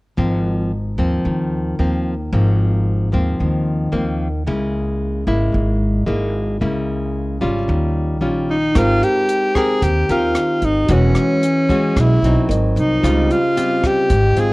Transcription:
0.18 upright bass G#1, nylon-string guitar G#2 F3 A#3 C4
0.98 upright bass D#2, nylon-string guitar F3 A#3 C4
1.25 upright bass D#2, nylon-string guitar D#3
1.79 upright bass D#2, nylon-string guitar F3 A#3 C4
2.33 upright bass G#1, nylon-string guitar G#2 F3 A#3 C4
3.12 upright bass D#2, nylon-string guitar F3 A#3 C4
3.40 upright bass D#2, nylon-string guitar D#3
3.92 upright bass D#2, nylon-string guitar F3 A#3 C4
4.46 upright bass C#2, nylon-string guitar C#3 G#3 A#3 E4
5.27 upright bass G#1, nylon-string guitar G#3 A#3 E4
5.53 upright bass G#1, nylon-string guitar G#2
6.07 upright bass G#1, nylon-string guitar G#3 A#3 E4
6.61 upright bass C#2, nylon-string guitar C#3 G#3 A#3 E4
7.41 upright bass G#1, nylon-string guitar G3 C#4 F4
7.68 upright bass D#2, nylon-string guitar D#3
8.21 upright bass A#1, nylon-string guitar G3 C#4 F4
8.50 alto saxophone D#4
8.72 upright bass G#1, nylon-string guitar G#3 C4 G4 A#4, tine electric piano D#4 G4 A#4, kick, cross-stick, closed hi-hat
8.77 alto saxophone F4, tine electric piano C5
9.03 alto saxophone G4, closed hi-hat
9.29 closed hi-hat
9.55 nylon-string guitar C4 G4 A#4, alto saxophone G#4, kick, cross-stick, closed hi-hat
9.82 upright bass D#2, nylon-string guitar D#3, alto saxophone G4, kick, closed hi-hat
10.09 upright bass D#2, nylon-string guitar C4 G4 A#4, alto saxophone F4, closed hi-hat
10.35 cross-stick, closed hi-hat
10.62 upright bass G#1, alto saxophone D#4, closed hi-hat
10.86 upright bass E1, nylon-string guitar E3 G#3 C#4, tine electric piano F#4 G#4, kick, closed hi-hat
10.90 alto saxophone C#4, nylon-string guitar F#4, tine electric piano B4 C#5
11.15 cross-stick, closed hi-hat
11.43 closed hi-hat
11.69 nylon-string guitar G#3 C#4 F#4, kick, closed hi-hat
11.96 upright bass B1, nylon-string guitar B2, kick, cross-stick, closed hi-hat
12.00 alto saxophone E4
12.22 upright bass B1, nylon-string guitar F#3 C4 D#4, closed hi-hat
12.48 upright bass G#1, tine electric piano F#4 A#4 C5 D#5, closed hi-hat
12.76 upright bass C2, alto saxophone D#4, closed hi-hat
13.00 upright bass C#2, nylon-string guitar C#3 G3, tine electric piano F4 G4, kick
13.04 nylon-string guitar C4 F4, tine electric piano C5 D#5, cross-stick, closed hi-hat
13.31 alto saxophone F4, closed hi-hat
13.57 nylon-string guitar G3 C4 F4, closed hi-hat
13.83 alto saxophone G4, kick, cross-stick, closed hi-hat
14.10 upright bass G#1, nylon-string guitar G#2, kick, closed hi-hat
14.35 upright bass G#1, nylon-string guitar C4 F4, tine electric piano F4 C5 F5 G5, closed hi-hat
14.40 alto saxophone G#4

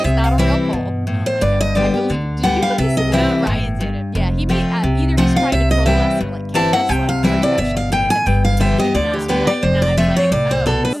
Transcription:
0.04 upright bass C2, steel-string acoustic guitar C3 E5
0.24 steel-string acoustic guitar F5
0.38 steel-string acoustic guitar E3 G3 C4 E4 E5
0.73 upright bass G2, steel-string acoustic guitar B2
1.07 steel-string acoustic guitar A2
1.26 steel-string acoustic guitar C5
1.41 upright bass G1, steel-string acoustic guitar G2 D5
1.61 steel-string acoustic guitar D#5
1.75 steel-string acoustic guitar D3 G3 B3 G4 D5
1.94 steel-string acoustic guitar B3 G4
2.10 upright bass D2, steel-string acoustic guitar D3
2.43 steel-string acoustic guitar D3 G3 B3 G4 F#5
2.62 steel-string acoustic guitar F5
2.78 upright bass C2, steel-string acoustic guitar C3 E5
2.97 steel-string acoustic guitar D#5
3.12 steel-string acoustic guitar E3 G3 C4 E4 E5
3.46 upright bass G1, steel-string acoustic guitar A2
3.81 steel-string acoustic guitar G2
4.15 upright bass F1, steel-string acoustic guitar F2
4.49 steel-string acoustic guitar F3 A3 C4 F4
4.84 upright bass C2, steel-string acoustic guitar C3
5.17 steel-string acoustic guitar F3 A3 C4 F4 F#5
5.36 steel-string acoustic guitar C4 F4 F5
5.52 upright bass C2, steel-string acoustic guitar C3 E5
5.71 steel-string acoustic guitar D#5
5.86 steel-string acoustic guitar E3 G3 C4 E4 E5
6.21 upright bass G1, steel-string acoustic guitar G2
6.54 steel-string acoustic guitar E3 G3 C4 E4 A5
6.73 steel-string acoustic guitar C4 E4 F#5
6.89 upright bass C2, steel-string acoustic guitar C3 G5
7.09 steel-string acoustic guitar F5
7.23 steel-string acoustic guitar E3 G3 C4 E4 E5
7.42 steel-string acoustic guitar C4 E4 D5
7.57 upright bass G1, steel-string acoustic guitar B2 E5
7.77 steel-string acoustic guitar F5
7.92 steel-string acoustic guitar A2 G5
8.10 steel-string acoustic guitar G#5
8.26 upright bass G1, steel-string acoustic guitar G2 G5
8.45 steel-string acoustic guitar F5
8.60 steel-string acoustic guitar D3 G3 B3 G4 E5
8.78 steel-string acoustic guitar B3 G4 D#5
8.94 upright bass D2, steel-string acoustic guitar D3 D5
9.14 steel-string acoustic guitar G4
9.28 steel-string acoustic guitar D3 G3 B3 G4 B4
9.47 steel-string acoustic guitar B3 G4 D5
9.63 upright bass F1, steel-string acoustic guitar F2 C5
9.82 steel-string acoustic guitar D5
9.97 steel-string acoustic guitar F3 A3 C4 F4 E5
10.16 steel-string acoustic guitar C#5
10.31 upright bass C2, steel-string acoustic guitar A2 D5
10.51 steel-string acoustic guitar C5
10.66 steel-string acoustic guitar B2 A4
10.85 steel-string acoustic guitar B4

